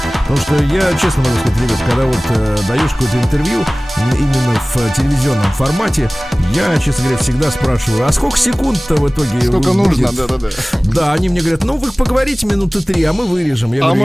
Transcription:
0.00 0.10 E2 medium
0.00 2.31 E4 medium
0.00 2.31 E5 medium
0.00 2.31 G5 medium
0.00 0.57 B5 medium
0.00 closed hi-hat soft
0.00 impact medium
0.14 kick loud
0.14 clap loud
0.14 closed hi-hat loud
0.25 0.32 E2 medium
0.25 closed hi-hat soft
0.36 0.43 E2 loud
0.36 open hi-hat loud
0.47 0.54 E2 medium
0.47 closed hi-hat soft
0.58 5.84 A5 medium
0.58 kick loud
0.58 closed hi-hat loud
0.69 0.76 E2 medium
0.69 closed hi-hat soft
0.80 0.87 E2 loud
0.80 open hi-hat loud
0.92 0.98 E2 medium
0.92 closed hi-hat soft
1.02 kick loud
1.02 clap loud
1.02 closed hi-hat medium
1.14 1.20 E2 medium
1.14 closed hi-hat soft
1.25 1.31 E2 loud
1.25 open hi-hat loud
1.36 1.42 E2 medium
1.36 closed hi-hat soft
1.47 kick loud
1.47 closed hi-hat loud
1.58 1.64 E2 medium
1.58 open hi-hat medium
1.69 1.75 E2 loud
1.69 open hi-hat loud
1.80 1.86 E2 medium
1.80 closed hi-hat soft
1.91 kick loud
1.91 clap loud
1.91 closed hi-hat medium
2.02 2.08 E2 medium
2.02 closed hi-hat soft
2.13 2.20 E2 medium
2.13 open hi-hat loud
2.24 2.31 E2 medium
2.24 closed hi-hat soft
2.35 5.84 D4 medium
2.35 9.37 D5 medium
2.35 9.37 F#5 medium
2.35 kick loud
2.35 closed hi-hat medium
2.46 closed hi-hat soft
2.57 open hi-hat loud
2.68 closed hi-hat soft
2.79 kick loud
2.79 clap loud
2.79 closed hi-hat medium
2.90 closed hi-hat soft
3.01 open hi-hat loud
3.12 closed hi-hat soft
3.23 kick loud
3.23 closed hi-hat medium
3.34 closed hi-hat soft
3.45 open hi-hat loud
3.56 closed hi-hat soft
3.67 kick loud
3.67 clap loud
3.67 closed hi-hat medium
3.78 closed hi-hat soft
3.89 open hi-hat loud
4.00 closed hi-hat soft
4.11 kick loud
4.11 closed hi-hat medium
4.22 closed hi-hat soft
4.33 open hi-hat loud
4.45 closed hi-hat soft
4.55 kick loud
4.55 clap loud
4.55 closed hi-hat medium
4.67 closed hi-hat soft
4.78 open hi-hat loud
4.89 closed hi-hat soft
5.00 kick loud
5.00 closed hi-hat medium
5.11 open hi-hat medium
5.22 open hi-hat loud
5.33 closed hi-hat soft
5.44 kick loud
5.44 clap loud
5.44 closed hi-hat medium
5.55 closed hi-hat soft
5.66 open hi-hat loud
5.77 closed hi-hat soft
5.88 9.37 B3 medium
5.88 9.37 B4 medium
5.88 kick loud
5.88 closed hi-hat medium
5.99 closed hi-hat soft
6.10 open hi-hat loud
6.21 closed hi-hat soft
6.32 kick loud
6.32 closed hi-hat medium
6.43 closed hi-hat soft
6.54 open hi-hat loud
6.65 closed hi-hat soft
6.76 kick loud
6.76 closed hi-hat medium
6.87 closed hi-hat soft
6.98 open hi-hat loud
7.09 closed hi-hat soft
7.20 kick loud
7.20 closed hi-hat medium
7.31 closed hi-hat soft
7.42 open hi-hat loud
7.53 closed hi-hat soft
7.64 kick loud
7.64 closed hi-hat medium
7.75 closed hi-hat soft
7.86 open hi-hat loud
7.97 closed hi-hat soft
8.08 kick loud
8.08 closed hi-hat medium
8.20 closed hi-hat soft
8.31 open hi-hat loud
8.42 closed hi-hat soft
8.53 kick loud
8.53 closed hi-hat loud
8.64 open hi-hat medium
8.75 open hi-hat loud
8.86 closed hi-hat soft
8.97 kick loud
8.97 closed hi-hat medium
9.08 closed hi-hat soft
9.19 open hi-hat medium
9.30 closed hi-hat soft
9.41 kick loud
9.41 closed hi-hat medium
9.52 closed hi-hat soft
9.63 open hi-hat loud
9.74 closed hi-hat soft
9.85 kick loud
9.85 closed hi-hat medium
9.96 closed hi-hat soft
10.07 open hi-hat loud
10.18 closed hi-hat soft
10.29 kick loud
10.29 closed hi-hat loud
10.40 closed hi-hat soft
10.51 open hi-hat loud
10.62 closed hi-hat soft
10.73 kick loud
10.73 closed hi-hat medium
10.84 closed hi-hat soft
10.95 open hi-hat loud
11.06 closed hi-hat soft
11.17 kick loud
11.17 closed hi-hat medium
11.28 closed hi-hat soft
11.39 open hi-hat loud
11.50 closed hi-hat soft
11.61 kick loud
11.61 closed hi-hat loud
11.72 closed hi-hat soft
11.84 open hi-hat loud
11.95 closed hi-hat soft
12.06 kick loud
12.06 closed hi-hat loud
12.17 open hi-hat medium
12.28 open hi-hat loud
12.39 closed hi-hat soft
12.50 kick loud
12.50 closed hi-hat medium
12.61 closed hi-hat soft
12.72 open hi-hat medium
12.83 closed hi-hat soft
12.94 kick loud
12.94 crash medium

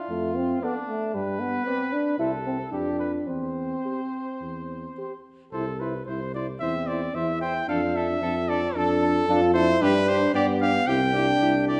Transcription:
0.00 0.65 F4 medium
0.09 0.54 F2 medium
0.09 0.38 A3 medium
0.36 0.62 C4 loud
0.62 0.74 B3 medium
0.62 1.14 D4 medium
0.62 0.79 A4 medium
0.62 0.78 D5 medium
0.89 1.16 A3 medium
1.14 1.58 G2 medium
1.14 1.42 G3 medium
1.14 2.17 B4 medium
1.40 1.65 B3 medium
1.66 1.94 C4 medium
1.66 1.83 B4 medium
1.66 1.82 D5 medium
1.93 2.18 D4 medium
2.19 2.63 C2 medium
2.19 2.31 E4 medium
2.19 2.36 G4 medium
2.19 2.71 A4 medium
2.19 2.35 C5 medium
2.46 2.58 C4 medium
2.72 3.18 F2 medium
2.72 3.29 D4 medium
2.72 2.99 G4 medium
2.72 2.89 G4 medium
2.72 2.89 B4 medium
2.99 3.12 B4 medium
3.27 3.75 E2 medium
3.27 5.25 C4 medium
3.27 5.21 C5 medium
3.85 4.01 G4 soft
3.85 4.01 C5 soft
4.41 4.88 E2 medium
4.97 5.14 G4 soft
4.97 5.13 C5 medium
5.52 6.01 C2 medium
5.52 5.66 E4 medium
5.52 5.81 A4 loud
5.52 5.65 C5 medium
5.80 5.93 E4 medium
5.80 6.05 B4 medium
5.80 5.93 C5 medium
6.06 6.55 C2 medium
6.06 6.20 E4 medium
6.06 6.33 C5 medium
6.06 6.20 C5 medium
6.34 6.47 E4 soft
6.34 6.47 C5 medium
6.34 6.46 D5 medium
6.60 7.09 E2 medium
6.60 7.16 C4 medium
6.60 6.74 E4 medium
6.60 6.74 C5 medium
6.60 6.89 E5 loud
6.87 7.00 E4 medium
6.87 7.00 C5 medium
6.87 7.16 D5 medium
7.14 7.62 E2 medium
7.14 7.67 E4 medium
7.14 7.28 E4 medium
7.14 7.27 C5 medium
7.14 7.40 E5 loud
7.41 7.54 E4 medium
7.41 7.54 C5 medium
7.41 7.68 G5 loud
7.68 8.16 F2 medium
7.68 8.23 D4 medium
7.68 7.81 D4 medium
7.68 7.81 A4 medium
7.68 7.97 F5 loud
7.95 8.08 D4 medium
7.95 8.07 A4 medium
7.95 8.50 E5 loud
8.21 8.69 F2 medium
8.21 8.75 C4 medium
8.21 8.35 D4 medium
8.21 8.34 A4 medium
8.49 8.62 D4 medium
8.49 8.61 A4 medium
8.49 8.77 D5 loud
8.75 9.22 F2 loud
8.75 9.28 D4 loud
8.75 8.88 D4 medium
8.75 9.53 A4 loud
8.75 8.89 A4 medium
9.02 9.15 D4 medium
9.02 9.14 A4 medium
9.28 9.75 F2 loud
9.28 9.41 D4 loud
9.28 9.54 F4 loud
9.28 9.40 A4 medium
9.54 9.68 D4 medium
9.54 9.83 E4 loud
9.54 9.67 A4 medium
9.54 9.83 C5 loud
9.81 10.29 G2 loud
9.81 10.36 D4 loud
9.81 9.94 D4 loud
9.81 9.94 G4 medium
9.81 10.10 B4 loud
10.07 10.21 D4 medium
10.07 10.19 G4 medium
10.07 10.34 C5 loud
10.34 10.81 G2 loud
10.34 10.89 B3 medium
10.34 10.47 D4 medium
10.34 10.46 G4 loud
10.34 10.46 D5 loud
10.61 10.74 D4 medium
10.61 10.73 G4 medium
10.61 10.88 F5 loud
10.86 11.35 C2 loud
10.86 11.13 C4 medium
10.86 11.00 E4 medium
10.86 11.00 G4 medium
10.86 11.67 G5 loud
11.14 11.79 D4 loud
11.14 11.27 E4 medium
11.14 11.26 G4 medium
11.40 11.79 C2 loud
11.40 11.55 E4 medium
11.40 11.53 G4 medium
11.68 11.79 E4 medium
11.68 11.79 G4 medium
11.68 11.79 D5 loud

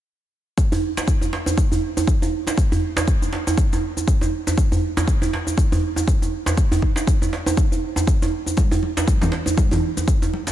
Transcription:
0.58 kick loud
0.58 shaker medium
0.72 djembe tone medium
0.72 djembe bass medium
0.72 shaker soft
0.97 djembe slap medium
0.97 djembe tone medium
0.97 shaker medium
1.08 kick loud
1.08 shaker medium
1.21 djembe tone medium
1.21 shaker soft
1.33 djembe slap medium
1.46 djembe tone medium
1.46 shaker medium
1.58 kick loud
1.58 shaker medium
1.72 djembe tone medium
1.72 djembe bass medium
1.72 shaker soft
1.97 djembe tone medium
1.97 shaker medium
2.08 kick loud
2.08 shaker medium
2.22 djembe tone medium
2.22 shaker soft
2.47 djembe slap medium
2.47 djembe tone medium
2.47 shaker medium
2.58 kick loud
2.58 shaker medium
2.72 djembe tone medium
2.72 djembe bass medium
2.72 shaker soft
2.96 djembe slap loud
2.96 djembe tone medium
2.96 shaker medium
3.08 kick loud
3.08 shaker medium
3.22 djembe tone medium
3.22 shaker soft
3.33 djembe slap medium
3.47 djembe tone medium
3.47 shaker medium
3.58 kick loud
3.58 shaker medium
3.73 djembe tone medium
3.73 shaker soft
3.97 djembe tone medium
3.97 shaker medium
4.08 kick loud
4.08 shaker medium
4.21 djembe tone medium
4.21 shaker soft
4.47 djembe tone medium
4.47 shaker medium
4.58 kick loud
4.58 shaker medium
4.72 djembe tone medium
4.72 djembe bass medium
4.72 shaker soft
4.97 djembe slap medium
4.97 djembe tone medium
4.97 shaker medium
5.08 kick loud
5.08 shaker medium
5.22 djembe tone medium
5.22 shaker soft
5.33 djembe slap medium
5.47 djembe tone medium
5.47 shaker medium
5.58 kick loud
5.58 shaker medium
5.72 djembe tone medium
5.72 djembe bass medium
5.72 shaker soft
5.96 djembe tone medium
5.96 shaker medium
6.08 kick loud
6.08 shaker medium
6.22 djembe tone medium
6.22 shaker soft
6.46 djembe slap medium
6.46 djembe tone medium
6.46 shaker medium
6.57 kick loud
6.57 shaker medium
6.72 djembe tone medium
6.72 djembe bass medium
6.72 shaker soft
6.82 kick medium
6.96 djembe slap medium
6.96 djembe tone medium
6.96 shaker medium
7.07 kick loud
7.07 shaker medium
7.22 djembe tone medium
7.22 shaker soft
7.33 djembe slap medium
7.46 djembe tone medium
7.46 shaker medium
7.57 kick loud
7.57 shaker medium
7.72 djembe tone medium
7.72 shaker soft
7.96 djembe tone medium
7.96 shaker medium
8.07 kick loud
8.07 shaker medium
8.22 djembe tone medium
8.22 shaker soft
8.46 djembe tone medium
8.46 shaker medium
8.57 kick loud
8.57 muted conga soft
8.57 high conga medium
8.57 shaker medium
8.71 djembe tone medium
8.71 djembe bass medium
8.71 shaker soft
8.83 muted conga soft
8.97 djembe slap medium
8.97 djembe tone medium
8.97 shaker medium
9.08 kick loud
9.08 high conga medium
9.08 shaker medium
9.21 muted conga soft
9.21 djembe tone medium
9.21 high conga medium
9.21 low conga medium
9.21 shaker soft
9.32 djembe slap medium
9.46 muted conga soft
9.46 djembe tone medium
9.46 shaker medium
9.58 kick loud
9.58 high conga medium
9.58 shaker medium
9.71 muted conga soft
9.71 djembe tone medium
9.71 djembe bass medium
9.71 low conga medium
9.71 shaker soft
9.97 muted conga soft
9.97 djembe tone medium
9.97 shaker medium
10.08 kick loud
10.08 shaker medium
10.22 djembe tone medium
10.22 shaker soft
10.33 muted conga soft
10.47 djembe slap medium
10.47 djembe tone medium
10.47 shaker medium

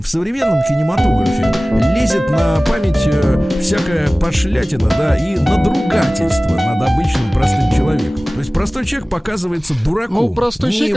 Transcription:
0.42 1.00 E5 medium
0.97 1.18 A1 loud
0.97 3.18 A3 medium
0.97 3.19 C4 medium
0.97 3.19 G4 medium
0.97 3.19 B4 medium
0.97 1.44 F#5 loud
0.97 kick loud
0.97 closed hi-hat medium
1.26 snare medium
1.26 closed hi-hat medium
1.43 1.51 A1 medium
1.43 1.80 E5 medium
1.43 closed hi-hat soft
1.54 1.61 A2 soft
1.54 snare loud
1.54 clap medium
1.54 closed hi-hat medium
1.72 1.79 A2 loud
1.82 2.11 E5 medium
1.82 kick medium
1.82 closed hi-hat medium
2.00 2.07 A1 medium
2.00 closed hi-hat medium
2.10 2.34 C5 medium
2.10 closed hi-hat medium
2.33 2.38 E5 medium
2.38 2.93 D5 medium
2.38 kick medium
2.38 closed hi-hat medium
2.56 kick medium
2.56 closed hi-hat soft
2.66 snare loud
2.66 clap medium
2.66 closed hi-hat medium
2.84 kick loud
2.94 3.07 C2 medium
2.94 3.47 D5 medium
2.94 closed hi-hat medium
3.12 3.20 C#2 medium
3.12 closed hi-hat medium
3.22 3.42 D2 loud
3.22 5.42 F#3 medium
3.22 5.43 D4 medium
3.22 5.43 E4 medium
3.22 5.44 C5 medium
3.22 kick loud
3.22 closed hi-hat medium
3.50 snare medium
3.50 closed hi-hat medium
3.68 3.72 E2 medium
3.68 closed hi-hat medium
3.78 snare loud
3.78 clap medium
3.78 closed hi-hat medium
3.96 4.00 E2 medium
4.06 4.19 E2 medium
4.06 kick medium
4.06 closed hi-hat medium
4.24 closed hi-hat medium
4.35 4.42 C2 soft
4.35 kick medium
4.35 closed hi-hat medium
4.52 4.60 C2 medium
4.63 closed hi-hat medium
4.80 4.88 E2 medium
4.80 kick medium
4.80 closed hi-hat soft
4.90 4.98 D2 medium
4.90 5.48 E5 medium
4.90 snare loud
4.90 clap medium
4.90 closed hi-hat medium
5.08 5.16 D2 medium
5.08 kick medium
5.19 closed hi-hat medium
5.36 5.44 D#2 medium
5.36 closed hi-hat medium
5.46 5.67 E2 loud
5.46 7.67 G3 medium
5.46 7.67 D4 medium
5.46 7.68 E4 medium
5.46 7.68 B4 medium
5.46 5.93 F#5 medium
5.46 kick loud
5.46 closed hi-hat medium
5.75 snare medium
5.75 closed hi-hat medium
5.92 6.00 E2 medium
5.92 6.28 E5 medium
5.92 closed hi-hat medium
6.02 6.10 E3 soft
6.02 snare loud
6.02 clap medium
6.02 closed hi-hat medium
6.20 6.28 E3 medium
6.30 6.59 E5 medium
6.30 kick medium
6.30 closed hi-hat medium
6.48 6.56 E2 medium
6.48 closed hi-hat medium
6.58 6.87 F#5 medium
6.58 closed hi-hat medium
6.86 7.44 G5 loud
6.86 kick medium
6.86 closed hi-hat medium
7.04 kick medium
7.04 closed hi-hat soft
7.15 snare loud
7.15 clap medium
7.15 closed hi-hat medium
7.32 kick loud
7.42 7.55 G2 medium
7.42 7.95 F#5 medium
7.42 closed hi-hat medium
7.60 7.68 A#1 medium
7.60 closed hi-hat medium
7.70 7.91 B1 loud
7.70 9.91 A3 medium
7.70 9.91 D4 medium
7.70 9.92 F#4 medium
7.70 9.92 B4 medium
7.70 kick loud
7.70 closed hi-hat medium
7.99 snare medium
7.99 closed hi-hat medium
8.17 8.21 D2 medium
8.17 closed hi-hat soft
8.27 snare loud
8.27 clap medium
8.27 closed hi-hat medium
8.45 8.49 D2 soft
8.55 8.67 D2 medium
8.55 kick loud
8.55 closed hi-hat medium
8.73 closed hi-hat medium
8.83 8.90 A1 soft
8.83 kick medium
8.83 closed hi-hat medium
9.00 9.08 A1 medium
9.11 closed hi-hat medium
9.28 9.36 D2 medium
9.28 kick medium
9.28 closed hi-hat medium

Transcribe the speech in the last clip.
в современном кинематографе, лезет на память э, всякая пошлятина, да, и надругательство над обычным простым человеком. То есть простой человек показывается дураком. Ну, простой не человек